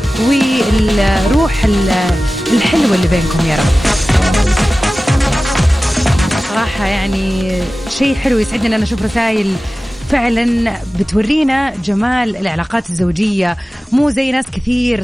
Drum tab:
HH |o---o-x-o---o---o-o---o-o---o---|o-o---o-o---o---o-x-o---o-ooo-o-|o---o-x-o---o-o-o---o---o---o---|o---o---o-o---o-o---o---ooooo---|
SD |--o-----o-o-o-o---o-o---o-------|----o---o-o-----------o-o-ooo-o-|--o-----o-o-o-o---o-----o-------|--o-o-----o-----o-----o-ooooo---|
BD |o---------------o-----o-----o---|--o---------o-------------------|o-----------------------------o-|o-----------------------------o-|

HH |o---o-x-o---o-o-o-o-o---o---o---|o---o---o---o---o---o---o---o-x-|o---o-x-o---o-o-o---o---o---o---|o---o---o-o---o-o---o---ooooo---|
SD |--o-----o-o-o-o-o-o-----o-------|--o-----o-o-----------o-o-o-----|--o-----o-o-o-o---o-----o-------|--o-o-----o-----o-----o-ooooo---|
BD |o-----------------------------o-|o-----------o-------------------|o-----------------------------o-|o-----------------------------o-|

HH |o---o-x-o---o---o---o---o-o---o-|o---o-o-o-o-o-o-o-x-ooo-o---o-o-|
SD |--o-----o-o-------o-o-o---o-o---|o-o---o-o-o-o-o-----ooo-----o-o-|
BD |o-----------o-----------o-----o-|----o-------------------o-------|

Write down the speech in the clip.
والروح الحلوة اللي بينكم يا رب. صراحة يعني شيء حلو يسعدني أن أشوف رسائل فعلا بتورينا جمال العلاقات الزوجية. مو زي ناس كثير